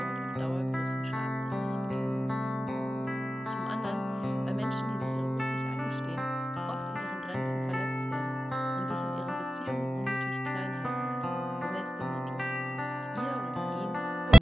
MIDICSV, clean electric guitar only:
0, 0, Header, 1, 2, 480
1, 0, Start_track
1, 0, Tempo, 777202
1, 218, Time_signature, 6, 3, 24, 8
1, 8880, End_track
2, 0, Start_track
2, 0, Title_t, "Clean electric guitar"
2, 0, Program_c, 0, 27
2, 0, Note_on_c, 0, 48, 33
2, 0, Note_on_c, 0, 55, 39
2, 0, Note_on_c, 0, 59, 40
2, 0, Note_on_c, 0, 64, 38
2, 216, Note_off_c, 0, 48, 0
2, 218, Note_off_c, 0, 59, 0
2, 218, Note_on_c, 0, 48, 42
2, 454, Note_off_c, 0, 64, 0
2, 456, Note_on_c, 0, 64, 41
2, 698, Note_on_c, 0, 57, 36
2, 716, Note_off_c, 0, 55, 0
2, 938, Note_on_c, 0, 55, 43
2, 1174, Note_off_c, 0, 48, 0
2, 1176, Note_on_c, 0, 48, 36
2, 1415, Note_off_c, 0, 57, 0
2, 1418, Note_on_c, 0, 57, 40
2, 1653, Note_off_c, 0, 48, 0
2, 1656, Note_off_c, 0, 64, 0
2, 1656, Note_on_c, 0, 48, 40
2, 1898, Note_on_c, 0, 64, 37
2, 2134, Note_off_c, 0, 57, 0
2, 2137, Note_off_c, 0, 55, 0
2, 2137, Note_on_c, 0, 57, 34
2, 2374, Note_on_c, 0, 55, 41
2, 2613, Note_off_c, 0, 48, 0
2, 2615, Note_on_c, 0, 48, 38
2, 2854, Note_off_c, 0, 57, 0
2, 2856, Note_on_c, 0, 57, 36
2, 3095, Note_off_c, 0, 48, 0
2, 3095, Note_off_c, 0, 55, 0
2, 3097, Note_off_c, 0, 64, 0
2, 3097, Note_on_c, 0, 48, 38
2, 3333, Note_on_c, 0, 69, 40
2, 3576, Note_on_c, 0, 62, 40
2, 3812, Note_off_c, 0, 57, 0
2, 3814, Note_on_c, 0, 60, 43
2, 4055, Note_on_c, 0, 53, 37
2, 4293, Note_off_c, 0, 62, 0
2, 4296, Note_on_c, 0, 62, 42
2, 4297, Note_off_c, 0, 48, 0
2, 4535, Note_off_c, 0, 69, 0
2, 4535, Note_on_c, 0, 48, 45
2, 4777, Note_on_c, 0, 69, 40
2, 5014, Note_off_c, 0, 62, 0
2, 5016, Note_off_c, 0, 60, 0
2, 5017, Note_on_c, 0, 62, 36
2, 5259, Note_on_c, 0, 60, 46
2, 5495, Note_off_c, 0, 53, 0
2, 5497, Note_on_c, 0, 53, 41
2, 5731, Note_off_c, 0, 62, 0
2, 5734, Note_on_c, 0, 62, 40
2, 5736, Note_off_c, 0, 48, 0
2, 5974, Note_on_c, 0, 48, 47
2, 5977, Note_off_c, 0, 69, 0
2, 5978, Note_off_c, 0, 60, 0
2, 5993, Note_off_c, 0, 62, 0
2, 6217, Note_on_c, 0, 67, 45
2, 6235, Note_off_c, 0, 53, 0
2, 6460, Note_on_c, 0, 62, 41
2, 6700, Note_on_c, 0, 59, 48
2, 6939, Note_on_c, 0, 53, 42
2, 7167, Note_off_c, 0, 62, 0
2, 7175, Note_on_c, 0, 62, 43
2, 7176, Note_off_c, 0, 48, 0
2, 7417, Note_on_c, 0, 48, 47
2, 7653, Note_off_c, 0, 67, 0
2, 7655, Note_on_c, 0, 67, 45
2, 7888, Note_off_c, 0, 62, 0
2, 7896, Note_on_c, 0, 62, 42
2, 7898, Note_off_c, 0, 59, 0
2, 8136, Note_on_c, 0, 59, 45
2, 8138, Note_off_c, 0, 53, 0
2, 8375, Note_on_c, 0, 53, 43
2, 8606, Note_off_c, 0, 62, 0
2, 8613, Note_on_c, 0, 62, 42
2, 8616, Note_off_c, 0, 48, 0
2, 8854, Note_off_c, 0, 62, 0
2, 8854, Note_on_c, 0, 48, 60
2, 8855, Note_off_c, 0, 53, 0
2, 8855, Note_off_c, 0, 67, 0
2, 8856, Note_off_c, 0, 59, 0
2, 8880, Note_off_c, 0, 48, 0
2, 8880, End_track
0, 0, End_of_file